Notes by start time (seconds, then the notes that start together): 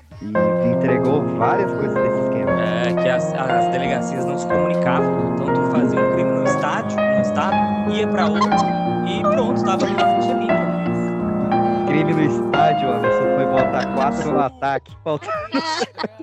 0.35 F2 C5
0.72 C3
0.88 G#4
1.07 A#2
1.42 C3 A#4
1.79 G#3
1.96 C5
2.14 C3
2.47 F2 C#5
2.82 F3
2.97 D#5
3.16 D#3
3.49 F3 F5
3.85 A#3
4.17 F3
4.50 F2 C5
4.85 C3
4.99 G#4
5.16 A#2
5.48 C3 A#4
5.82 G#3
5.97 C5
6.14 C3
6.45 G#1 C#5
6.81 G#2
6.98 D#5
7.17 G2
7.52 G#2 G#5
7.87 G#3
8.20 G#2
8.52 A#1 G5
8.85 A#2
9.17 G#2
9.49 A#2
9.83 G3
9.98 F5
10.16 A#2
10.49 A#1 E5
10.86 A#2
11.19 G#2
11.51 A#2 G5
11.87 G3
12.21 A#2
12.54 G#1 F5
12.89 G#3
13.04 C5
13.22 C4 F4
13.57 C2 E5
13.94 A#3
14.30 C4 G4